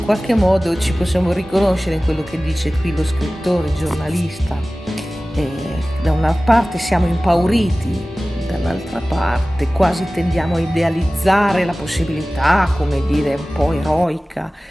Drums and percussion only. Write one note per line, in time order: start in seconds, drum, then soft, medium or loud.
0.03 tambourine soft
0.15 closed hi-hat medium
0.26 tambourine medium
0.37 kick loud
0.37 snare soft
0.37 closed hi-hat medium
0.62 closed hi-hat medium
0.74 snare medium
0.85 mid tom medium
0.85 tambourine soft
0.97 floor tom medium
0.97 tambourine soft
1.08 kick medium
1.08 closed hi-hat medium
1.32 closed hi-hat medium
1.55 snare loud
1.55 closed hi-hat medium
1.80 closed hi-hat soft
2.03 kick loud
2.03 closed hi-hat medium
2.27 closed hi-hat medium
2.50 closed hi-hat medium
2.74 kick medium
2.74 closed hi-hat medium
2.97 closed hi-hat medium
3.21 snare loud
3.21 closed hi-hat medium
3.44 closed hi-hat medium
3.68 kick medium
3.68 closed hi-hat medium
3.92 closed hi-hat medium
4.16 closed hi-hat medium
4.40 kick medium
4.40 closed hi-hat medium
4.64 closed hi-hat medium
4.87 snare loud
4.87 closed hi-hat medium
5.11 closed hi-hat medium
5.34 kick medium
5.34 snare soft
5.34 closed hi-hat medium
5.58 snare soft
5.58 closed hi-hat medium
5.81 closed hi-hat soft
6.05 kick medium
6.05 closed hi-hat medium
6.28 closed hi-hat medium
6.52 snare loud
6.52 closed hi-hat medium
6.75 closed hi-hat medium
6.99 kick medium
6.99 snare medium
7.11 snare soft
7.34 mid tom medium
7.46 mid tom medium
7.58 floor tom medium
7.70 kick loud
7.70 closed hi-hat medium
7.70 tambourine medium
7.82 tambourine soft
7.93 closed hi-hat medium
8.17 snare loud
8.17 closed hi-hat medium
8.17 tambourine medium
8.41 closed hi-hat medium
8.53 tambourine medium
8.64 kick medium
8.64 closed hi-hat medium
8.88 snare soft
8.88 closed hi-hat medium
9.00 tambourine medium
9.12 closed hi-hat medium
9.35 kick medium
9.35 closed hi-hat medium
9.35 tambourine medium
9.60 closed hi-hat medium
9.82 snare loud
9.82 closed hi-hat medium
9.82 tambourine medium
10.07 closed hi-hat soft
10.18 tambourine medium
10.31 kick medium
10.31 snare soft
10.31 closed hi-hat medium
10.54 closed hi-hat medium
10.65 tambourine medium
10.78 closed hi-hat medium
11.01 kick loud
11.01 closed hi-hat medium
11.01 tambourine medium
11.14 tambourine soft
11.25 snare soft
11.25 closed hi-hat medium
11.48 snare loud
11.48 closed hi-hat medium
11.48 tambourine medium
11.73 closed hi-hat medium
11.84 tambourine medium
11.96 kick loud
11.96 closed hi-hat medium
12.20 snare soft
12.20 closed hi-hat medium
12.31 tambourine medium
12.44 closed hi-hat medium
12.67 kick loud
12.67 closed hi-hat medium
12.67 tambourine loud
12.91 closed hi-hat medium
13.13 snare loud
13.13 closed hi-hat medium
13.13 tambourine medium
13.37 closed hi-hat soft
13.50 tambourine medium
13.61 kick loud
13.61 closed hi-hat medium
13.73 tambourine soft
13.84 closed hi-hat medium
13.84 tambourine soft
13.97 tambourine medium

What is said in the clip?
qualche modo ci possiamo riconoscere in quello che dice qui lo scrittore, il giornalista. Eh, da una parte siamo impauriti Dall'altra parte quasi tendiamo a idealizzare la possibilità, come dire, un po' eroica